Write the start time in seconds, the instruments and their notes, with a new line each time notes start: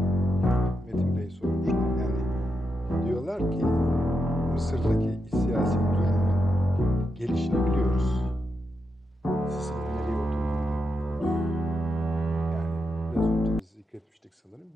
Already playing: grand piano F#1 F#2 E3 F#3 B3 F#4, double bass F#1
0.43 grand piano B1 B2 D#3 F#3 B3 F#4, double bass B1
0.93 grand piano F#1 F#2 D#3 F#3 B3 F#4, double bass F#1
1.43 grand piano E2 E3 G3 B3 G4, double bass E2
1.65 grand piano B1 B2 E3 G3 B3, double bass B1
1.69 grand piano G4
2.90 grand piano E2 E3 G3 B3 G4, double bass E2
3.39 double bass A1, grand piano A1 A2 E3 A3 C4 A4
3.61 grand piano E1 E2 E3 A3 C4, double bass E1
3.65 grand piano A4
4.84 grand piano A1 A2 E3 A3 C4 A4, double bass A1
5.33 grand piano B1 B2 D#3 A3 B3 F#4, double bass B1
5.55 double bass F#1, grand piano F#1 F#2 D#3 A3 B3
5.59 grand piano F#4
6.78 double bass B1, grand piano B1 B2 D#3 A3 B3 F#4
7.28 double bass E2, grand piano E2 E3 G3 B3 G4
7.51 double bass B1, grand piano B1 B2 E3 G3 B3 G4
9.25 double bass D2, grand piano D2 D3 F#3 A3 F#4
11.20 double bass E2, grand piano E2 E3 G3 B3 F#4
13.14 grand piano A1 A2 E3 A3 C4 A4, double bass A1